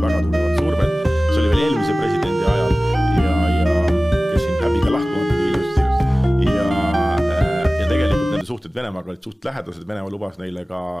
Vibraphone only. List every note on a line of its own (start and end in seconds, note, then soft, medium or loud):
0.10 0.25 D#4 medium
0.35 0.64 F4 medium
0.81 1.11 G4 medium
1.29 1.43 D#4 medium
1.53 1.67 D4 medium
1.76 1.91 D#4 medium
2.00 2.30 F4 medium
2.47 2.77 G4 medium
2.95 3.09 D#4 medium
3.18 3.33 D4 medium
3.43 3.57 D#4 medium
3.66 3.95 F4 medium
4.12 4.42 G4 medium
4.59 4.74 F4 medium
4.82 4.97 D4 medium
5.06 5.21 D#4 medium
5.30 5.59 F4 medium
5.77 6.06 G5 medium
6.24 6.38 F4 medium
6.47 6.62 D4 medium
6.70 6.85 D#4 medium
6.94 7.24 F4 medium
7.41 7.71 G4 medium
7.87 8.02 D#4 medium
8.12 8.26 D4 medium
8.35 8.41 D#4 medium